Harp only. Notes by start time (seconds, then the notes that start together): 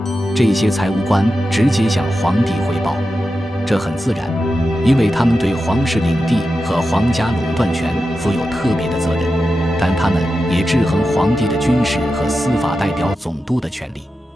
Already playing: G2 B3
0.00 D4 G4
4.27 E3
4.32 B3
4.37 E4
4.41 G4
8.64 E3
8.68 C4
8.73 E4
8.78 A4
10.84 D3
10.88 D4
10.92 F4
10.97 A4
13.02 G2
13.06 D4
13.11 G4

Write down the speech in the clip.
这些财务官直接向皇帝汇报，这很自然，因为他们对皇室领地和皇家垄断权负有特别的责任。但他们也制衡皇帝的军事和司法代表总督的权利。